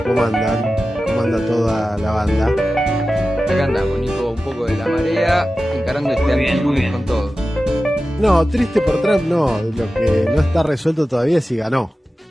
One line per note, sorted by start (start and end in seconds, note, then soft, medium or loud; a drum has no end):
0.05 0.17 G4 medium
0.05 0.17 B4 medium
0.05 muted upright bass stroke soft
0.16 0.35 G2 medium
0.16 0.37 D3 medium
0.16 0.37 G3 medium
0.16 0.38 A#3 medium
0.16 0.38 D4 medium
0.16 0.38 G4 medium
0.16 0.24 A#4 medium
0.16 0.22 D5 loud
0.34 0.63 D5 medium
0.34 0.66 F#5 loud
0.34 muted upright bass stroke soft
0.47 0.76 A2 medium
0.47 0.59 D3 medium
0.47 0.59 G3 medium
0.47 0.59 A#3 medium
0.47 0.59 D4 medium
0.47 0.59 G4 medium
0.64 0.94 C#5 medium
0.64 0.93 E5 medium
0.77 0.95 A#2 medium
0.77 0.98 D3 medium
0.77 0.98 G3 medium
0.77 0.98 A#3 medium
0.77 0.98 D4 medium
0.77 0.98 G4 medium
0.95 1.07 A#4 medium
0.95 1.06 D5 medium
0.95 muted upright bass stroke soft
1.06 1.36 G2 medium
1.06 1.19 D3 medium
1.06 1.19 G3 medium
1.06 1.19 A#3 medium
1.06 1.19 D4 medium
1.06 1.19 G4 medium
1.06 1.24 A#4 medium
1.06 1.26 C#5 medium
1.24 1.82 E4 medium
1.24 1.81 B4 medium
1.37 1.66 A2 medium
1.37 1.58 B2 medium
1.37 1.58 E3 medium
1.37 1.58 A3 medium
1.37 1.58 C#4 medium
1.37 1.58 A4 medium
1.67 1.96 F#2 medium
1.67 1.79 B2 medium
1.67 1.79 E3 medium
1.67 1.79 A3 medium
1.67 1.79 C#4 medium
1.67 1.79 A4 medium
1.97 2.26 E2 medium
1.97 2.18 B2 medium
1.97 2.18 E3 medium
1.97 2.18 A3 medium
1.97 2.18 C#4 medium
1.97 2.18 A4 medium
2.26 2.56 C#2 medium
2.26 2.38 B2 medium
2.26 2.38 E3 medium
2.26 2.38 A3 medium
2.26 2.39 C#4 medium
2.26 2.45 E4 medium
2.26 2.39 A4 medium
2.26 2.46 A4 medium
2.47 2.57 G4 medium
2.47 2.56 B4 medium
2.57 2.85 B1 medium
2.57 2.77 B2 medium
2.57 2.78 F#3 medium
2.57 2.78 B3 medium
2.57 2.78 D4 medium
2.57 2.78 F#4 medium
2.57 2.75 B4 medium
2.57 2.78 C#5 medium
2.57 2.73 D5 loud
2.75 3.03 D5 medium
2.75 3.07 F#5 loud
2.86 3.15 A1 medium
2.86 2.98 B2 medium
2.86 2.99 F#3 medium
2.86 2.98 B3 medium
2.86 2.99 D4 medium
2.86 2.99 F#4 medium
2.86 2.99 C#5 medium
3.08 3.35 C#5 medium
3.08 3.38 E5 loud
3.16 3.46 G1 medium
3.16 3.37 B2 medium
3.16 3.37 F#3 medium
3.16 3.38 B3 medium
3.16 3.38 D4 medium
3.16 3.38 F#4 medium
3.16 3.38 C#5 medium
3.37 3.47 B4 medium
3.37 3.49 D5 medium
3.47 3.76 F#1 medium
3.47 3.58 B2 medium
3.47 3.59 F#3 medium
3.47 3.59 B3 medium
3.47 3.59 D4 medium
3.47 3.59 F#4 medium
3.47 3.66 F#4 medium
3.47 3.59 C#5 medium
3.47 3.68 C#5 medium
3.67 4.23 G4 medium
3.67 4.23 B4 medium
3.77 4.06 E1 medium
3.77 3.98 E3 medium
3.77 3.98 B3 medium
3.77 3.98 D4 medium
3.77 3.98 G4 medium
4.07 4.36 B1 medium
4.07 4.18 E3 medium
4.07 4.18 B3 medium
4.07 4.19 D4 medium
4.07 4.19 G4 medium
4.37 4.66 E2 medium
4.37 4.57 E3 medium
4.37 4.58 B3 medium
4.37 4.58 D4 medium
4.37 4.58 G4 medium
4.67 4.96 G2 medium
4.67 4.79 E3 medium
4.67 4.79 B3 medium
4.67 4.79 D4 medium
4.67 4.74 E4 medium
4.67 4.79 G4 medium
4.67 4.73 A4 medium
4.86 5.15 E4 medium
4.86 5.16 B4 loud
4.97 5.27 A2 medium
4.97 5.18 B2 medium
4.97 5.18 E3 medium
4.97 5.18 A3 medium
4.97 5.18 C#4 medium
4.97 5.18 A4 medium
5.16 5.27 B4 medium
5.16 5.26 D5 loud
5.27 5.57 F#2 medium
5.27 5.39 B2 medium
5.27 5.39 E3 medium
5.27 5.39 A3 medium
5.27 5.39 C#4 medium
5.27 5.40 A4 medium
5.27 5.56 C#5 medium
5.27 5.58 E5 loud
5.57 5.86 E2 medium
5.57 5.78 B2 medium
5.57 5.78 E3 medium
5.57 5.78 A3 medium
5.57 5.79 C#4 medium
5.57 6.03 A4 medium
5.57 5.79 A4 medium
5.57 6.03 C#5 loud
5.88 6.16 B2 medium
5.88 5.99 B2 medium
5.88 5.99 E3 medium
5.88 5.99 A3 medium
5.88 5.99 C#4 medium
5.88 5.99 A4 medium
6.05 6.16 C#5 medium
6.05 6.16 E5 loud
6.17 6.46 D2 medium
6.17 6.37 D3 medium
6.17 6.37 F#3 medium
6.17 6.38 A3 medium
6.17 6.38 C#4 medium
6.17 6.38 F#4 medium
6.17 7.04 A4 medium
6.17 6.75 D5 medium
6.46 6.76 E2 medium
6.46 6.58 D3 medium
6.46 6.59 F#3 medium
6.46 6.59 A3 medium
6.46 6.59 C#4 medium
6.46 6.59 F#4 medium
6.75 7.06 F#2 medium
6.75 6.97 D3 medium
6.75 6.97 F#3 medium
6.75 6.97 A3 medium
6.75 6.97 C#4 medium
6.75 6.97 F#4 medium
6.75 7.03 C#5 medium
7.06 7.36 C#2 medium
7.06 7.18 D3 medium
7.06 7.18 F#3 medium
7.06 7.19 A3 medium
7.06 7.19 C#4 medium
7.06 7.19 F#4 medium
7.37 7.66 A1 medium
7.37 7.57 D3 medium
7.37 7.57 A3 medium
7.37 7.57 D4 medium
7.37 7.58 E4 medium
7.37 7.57 A4 medium
7.56 7.84 C5 medium
7.66 7.96 B1 loud
7.66 7.78 D3 medium
7.66 7.78 A3 medium
7.66 7.78 D4 medium
7.66 7.79 E4 medium
7.66 7.79 A4 medium
7.85 7.96 D5 loud
7.96 8.26 C#2 medium
7.96 8.17 D3 medium
7.96 8.17 A3 medium
7.96 8.18 D4 medium
7.96 8.18 E4 medium
7.96 8.18 A4 medium
8.26 8.56 D2 medium
8.26 8.38 D3 medium
8.26 8.38 A3 medium
8.26 8.38 D4 medium
8.26 8.38 E4 medium
8.26 8.39 A4 medium
8.56 8.74 G2 medium
8.56 8.77 D3 medium
8.56 8.77 G3 medium
8.56 8.78 B3 medium
8.56 8.78 D4 medium
8.56 8.78 G4 medium
8.76 9.04 C5 medium
8.76 muted upright bass stroke soft
8.87 9.16 D3 loud
8.87 8.98 D3 medium
8.87 8.98 G3 medium
8.87 8.98 B3 medium
8.87 8.99 D4 medium
8.87 8.99 G4 medium
9.05 9.16 D5 loud
9.17 9.46 B2 medium
9.17 9.38 D3 medium
9.17 9.38 G3 medium
9.17 9.38 B3 medium
9.17 9.38 D4 medium
9.17 9.38 G4 medium
9.46 9.76 A2 medium
9.46 9.58 D3 medium
9.46 9.58 G3 medium
9.46 9.58 B3 medium
9.46 9.59 D4 medium
9.46 9.59 G4 medium
9.77 9.94 G2 medium
9.77 9.97 D3 medium
9.77 9.97 G3 medium
9.77 9.97 A#3 medium
9.77 9.98 D4 medium
9.77 9.98 G4 medium
9.95 10.24 C5 medium
9.95 muted upright bass stroke soft
10.06 10.36 F#2 loud
10.06 10.18 D3 medium
10.06 10.18 G3 medium
10.06 10.18 A#3 medium
10.06 10.19 D4 medium
10.06 10.19 G4 medium
10.27 10.33 D5 medium
10.36 10.66 E2 medium
10.36 10.57 D3 medium
10.36 10.57 G3 medium
10.36 10.57 A#3 medium
10.36 10.57 D4 medium
10.36 10.57 G4 medium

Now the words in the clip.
¿Cómo andan? ¿Cómo anda toda la banda? Acá andamos, Nico, un poco de la marea, encarando este antilunes con todo. No, triste por Trump, no. Lo que no está resuelto todavía es si ganó